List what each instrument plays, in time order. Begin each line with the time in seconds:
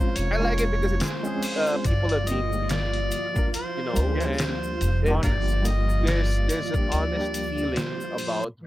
Already playing: string machine F3 F4, reed electric piano G#3 C4, synth texture F4 F5, harmonica C5
0.00 reed electric piano C#4 F4
0.16 upright bass F1, harmonica C#5, closed hi-hat, shaker
0.39 reed electric piano G#3 A#3 C#4 F4
0.58 closed hi-hat, shaker
0.82 shaker
1.00 harmonica F4 G#4 C5, snare, closed hi-hat, shaker
1.23 reed electric piano G#3 C4 C#4, shaker
1.27 reed electric piano G#4
1.43 open hi-hat, shaker
1.66 shaker
1.84 upright bass G1, string machine F3 F4, harmonica D5, kick, closed hi-hat, shaker
2.09 closed hi-hat
2.24 reed electric piano G3 A#3, closed hi-hat, shaker
2.29 reed electric piano D3 G4, harmonica D#5
2.53 shaker
2.69 harmonica D5, snare, closed hi-hat, shaker
2.93 closed hi-hat
3.11 closed hi-hat, shaker
3.35 reed electric piano G3 A#3 D4, kick, shaker
3.39 reed electric piano A#4
3.54 harmonica C5, closed hi-hat, shaker
3.93 upright bass D2, reed electric piano G3 A#3, closed hi-hat, shaker
3.99 reed electric piano D4 G4
4.20 closed hi-hat, shaker
4.38 harmonica C5, snare, closed hi-hat, shaker
4.63 shaker
4.81 upright bass F1, closed hi-hat, shaker
5.04 reed electric piano G3 A#3 D4 G4, shaker
5.23 upright bass G1, harmonica F4 A#4 D5, kick, closed hi-hat, shaker
5.48 shaker
5.62 reed electric piano G3 A#3, closed hi-hat, shaker
5.67 reed electric piano D3 G4, harmonica D#5
5.89 shaker
6.07 harmonica D5, snare, closed hi-hat, shaker
6.49 harmonica D5, closed hi-hat, shaker
6.73 reed electric piano G3 A#3 D4, kick, shaker
6.77 reed electric piano G4
6.92 upright bass D2, closed hi-hat, shaker
7.13 reed electric piano G3 A#3
7.19 reed electric piano D4 G4
7.34 closed hi-hat, shaker
7.58 shaker
7.76 harmonica C5, snare, closed hi-hat, shaker
8.01 shaker
8.18 open hi-hat, shaker